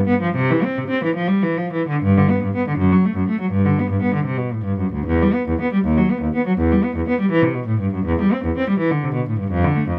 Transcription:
0.07 0.20 B3 medium
0.21 0.33 F3 medium
0.35 0.47 C3 medium
0.51 0.62 E3 medium
0.64 0.76 C4 medium
0.78 0.90 C3 medium
0.90 1.02 C4 medium
1.04 1.16 E3 medium
1.16 1.29 F3 medium
1.28 1.42 G3 medium
1.43 1.57 E3 medium
1.58 1.72 F3 medium
1.73 1.87 E3 medium
1.88 2.01 D3 medium
2.03 2.15 G2 medium
2.17 2.29 D3 medium
2.29 2.41 B3 medium
2.43 2.54 G2 medium
2.55 2.66 B3 medium
2.68 2.79 D3 medium
2.78 2.90 F#2 medium
2.92 3.04 F#3 soft
3.05 3.17 A3 medium
3.16 3.28 F#2 medium
3.29 3.41 A3 medium
3.41 3.53 F#3 medium
3.51 3.64 G2 medium
3.65 3.78 D3 medium
3.79 3.91 B3 medium
3.91 4.03 G2 medium
4.02 4.15 B3 medium
4.15 4.27 D3 medium
4.25 4.39 C3 medium
4.38 4.52 B2 medium
4.52 4.66 A2 medium
4.64 4.78 G2 medium
4.79 4.93 F#2 medium
4.93 5.06 D2 medium
5.06 5.19 E2 medium
5.22 5.34 G3 medium
5.34 5.46 B3 medium
5.48 5.59 E2 medium
5.61 5.71 B3 medium
5.73 5.83 G3 medium
5.84 5.95 D#2 medium
5.97 6.08 F#3 medium
6.11 6.21 B3 medium
6.21 6.32 D#2 medium
6.35 6.45 B3 medium
6.47 6.57 F#3 medium
6.58 6.69 E2 medium
6.72 6.82 G3 medium
6.84 6.94 B3 medium
6.96 7.06 E2 medium
7.09 7.18 B3 medium
7.20 7.30 G3 medium
7.31 7.41 E3 medium
7.42 7.54 C3 medium
7.54 7.66 B2 medium
7.67 7.79 A2 medium
7.80 7.92 G2 medium
7.94 8.05 F#2 medium
8.05 8.18 E2 medium
8.21 8.32 G3 medium
8.33 8.44 C4 medium
8.44 8.55 E2 medium
8.57 8.67 C4 medium
8.69 8.79 G3 medium
8.79 8.90 E3 medium
8.91 9.02 D3 medium
9.04 9.14 C3 medium
9.14 9.25 B2 medium
9.28 9.38 A2 medium
9.39 9.50 G2 medium
9.51 9.62 F2 medium
9.64 9.75 D3 medium
9.76 9.87 A3 medium
9.88 9.98 F2 medium

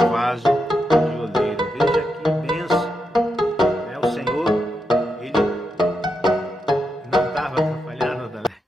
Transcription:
0.00 0.36 F3 medium
0.00 0.43 A#3 medium
0.00 0.43 C#4 medium
0.00 0.39 F#4 medium
0.45 0.82 C#3 medium
0.45 0.69 F4 loud
0.70 0.92 G#4 medium
0.90 1.27 D#3 medium
0.90 1.34 A#3 medium
0.90 1.34 D#4 medium
0.90 1.36 F#4 loud
1.35 1.71 B2 medium
1.35 1.58 G#4 medium
1.59 1.81 B4 medium
1.80 2.16 C#3 medium
1.80 1.88 A#4 loud
1.87 1.94 B4 medium
1.94 2.47 A#4 loud
2.25 2.61 D#3 medium
2.49 2.70 B4 medium
2.70 3.06 F3 medium
2.70 3.34 D4 medium
2.70 3.34 F4 medium
2.70 3.27 A#4 loud
3.15 3.50 A#3 medium
3.39 3.60 G#4 medium
3.59 3.94 F#2 medium
3.59 4.22 D#4 medium
3.59 4.22 F#4 medium
3.59 4.15 A#4 loud
4.03 4.38 A#2 medium
4.27 4.48 B4 medium
4.47 4.82 G#2 medium
4.47 4.91 C#5 loud
4.91 5.26 A#2 medium
4.91 5.29 D#5 loud
5.35 5.71 G#2 medium
5.35 5.77 F#4 medium
5.35 5.77 A#4 medium
5.35 5.73 C#5 loud
5.80 6.15 F2 medium
5.80 6.02 D#5 medium
6.04 6.25 F#5 loud
6.24 6.60 F#2 medium
6.24 6.67 D#5 medium
6.24 6.66 F#5 medium
6.24 6.62 A#5 loud
6.69 7.04 C#3 medium
6.69 7.13 G#5 loud
7.13 7.48 F#3 medium
7.13 7.34 A#4 medium
7.13 7.34 D#5 medium
7.13 7.35 F#5 loud
7.37 7.58 G#5 loud
7.57 7.92 D#3 medium
7.57 8.02 A#5 loud
8.01 8.36 B2 medium
8.01 8.45 G#5 loud

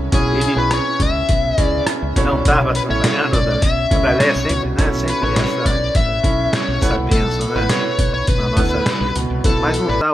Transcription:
0.00 0.12 C#4 medium
0.00 0.12 E4 medium
0.00 0.13 G#4 medium
0.00 1.59 E5 medium
0.12 0.45 B1 medium
0.12 0.96 B2 medium
0.12 0.39 C#4 medium
0.12 0.39 E4 medium
0.12 0.39 G#4 medium
0.12 0.58 G#4 medium
0.12 0.39 C#5 medium
0.12 kick loud
0.12 closed hi-hat medium
0.41 closed hi-hat medium
0.56 0.78 B1 medium
0.56 1.18 C#4 medium
0.56 1.18 E4 medium
0.56 1.18 G#4 medium
0.56 1.18 B4 medium
0.56 0.73 B4 medium
0.71 1.02 C#5 medium
0.71 cross-stick loud
0.71 closed hi-hat medium
1.00 1.22 C#2 medium
1.00 1.61 E5 medium
1.00 kick medium
1.00 closed hi-hat medium
1.29 1.51 B1 medium
1.29 kick loud
1.29 closed hi-hat medium
1.58 1.80 C#2 medium
1.58 2.11 C#4 medium
1.58 2.11 E4 medium
1.58 2.11 G#4 medium
1.58 1.84 D5 medium
1.58 2.11 E5 medium
1.58 kick medium
1.58 closed hi-hat medium
1.87 cross-stick medium
1.87 closed hi-hat medium
2.02 2.13 C#2 medium
2.16 2.27 B1 medium
2.16 3.00 B2 medium
2.16 2.75 C#4 medium
2.16 2.75 E4 medium
2.16 2.75 A4 medium
2.16 2.75 C#5 medium
2.16 kick medium
2.16 closed hi-hat medium
2.32 2.42 C2 medium
2.45 2.78 B1 medium
2.45 kick loud
2.45 closed hi-hat medium
2.75 2.81 B4 medium
2.75 closed hi-hat medium
2.89 3.01 A1 medium
2.89 3.51 C#4 medium
2.89 3.51 E4 medium
2.89 3.51 A4 medium
2.89 3.31 C#5 medium
2.89 3.51 E5 medium
3.04 snare loud
3.04 closed hi-hat medium
3.33 3.55 B1 medium
3.33 3.60 D5 medium
3.33 kick medium
3.33 closed hi-hat medium
3.62 3.84 B1 medium
3.62 4.17 E5 loud
3.62 kick loud
3.62 closed hi-hat medium
3.91 4.13 C#2 medium
3.91 4.44 C#4 medium
3.91 4.44 E4 medium
3.91 4.44 A4 medium
3.91 4.44 C#5 medium
3.91 kick medium
3.91 closed hi-hat medium
4.20 4.61 C#5 medium
4.20 snare loud
4.20 closed hi-hat medium
4.35 4.46 B1 medium
4.49 4.61 C#2 medium
4.49 5.33 B2 medium
4.49 closed hi-hat medium
4.64 4.75 C2 medium
4.78 5.11 B1 loud
4.78 5.05 C#4 medium
4.78 5.05 E4 medium
4.78 5.05 A4 medium
4.78 5.05 C#5 medium
4.78 kick loud
4.78 closed hi-hat medium
5.08 5.24 B4 medium
5.08 closed hi-hat medium
5.21 5.44 A1 medium
5.21 5.83 C#4 medium
5.21 5.84 E4 medium
5.21 5.84 A4 medium
5.21 5.84 B4 medium
5.21 5.66 C#5 medium
5.36 snare loud
5.36 closed hi-hat medium
5.66 5.88 B1 medium
5.66 5.96 D5 medium
5.66 kick medium
5.66 closed hi-hat medium
5.95 6.17 A1 medium
5.95 6.56 E5 loud
5.95 kick medium
5.95 closed hi-hat medium
6.23 6.46 B1 medium
6.23 6.77 C#4 medium
6.23 6.77 E4 medium
6.23 6.77 A4 medium
6.23 6.77 C#5 medium
6.23 kick medium
6.23 closed hi-hat medium
6.53 6.95 C#5 medium
6.53 snare loud
6.53 closed hi-hat medium
6.68 6.79 B1 medium
6.81 6.93 B1 medium
6.81 7.66 B2 medium
6.81 7.40 B3 medium
6.81 7.41 E4 medium
6.81 7.41 A4 medium
6.81 7.41 B4 medium
6.81 kick medium
6.81 closed hi-hat medium
6.97 7.08 C2 medium
7.11 7.44 B1 loud
7.11 7.57 A4 medium
7.11 kick loud
7.11 closed hi-hat medium
7.41 closed hi-hat medium
7.55 7.66 A1 medium
7.55 8.17 B3 medium
7.55 8.17 E4 medium
7.55 8.17 A4 medium
7.55 8.17 B4 medium
7.55 7.70 B4 medium
7.69 8.11 C#5 medium
7.69 snare loud
7.69 closed hi-hat medium
7.99 8.21 B1 medium
7.99 kick medium
7.99 closed hi-hat medium
8.14 8.28 C#5 medium
8.27 8.50 B1 medium
8.27 9.16 B4 medium
8.27 kick loud
8.27 closed hi-hat medium
8.56 8.79 D2 medium
8.56 9.10 B3 medium
8.56 9.10 E4 medium
8.56 9.10 A4 medium
8.56 9.10 B4 medium
8.56 kick medium
8.56 closed hi-hat medium
8.86 snare loud
8.86 closed hi-hat medium
9.01 9.12 B1 medium
9.15 9.26 C#2 medium
9.15 9.99 B2 medium
9.15 closed hi-hat medium
9.30 9.41 C2 medium
9.44 9.77 B1 loud
9.44 9.71 B3 medium
9.44 9.71 E4 medium
9.44 9.71 A4 medium
9.44 9.90 A4 medium
9.44 9.71 B4 medium
9.44 kick loud
9.44 closed hi-hat medium
9.74 closed hi-hat medium
9.87 10.01 A1 medium
9.87 10.01 B3 medium
9.87 10.01 E4 medium
9.87 10.01 A4 medium
9.87 10.01 B4 medium
9.87 10.01 D5 medium

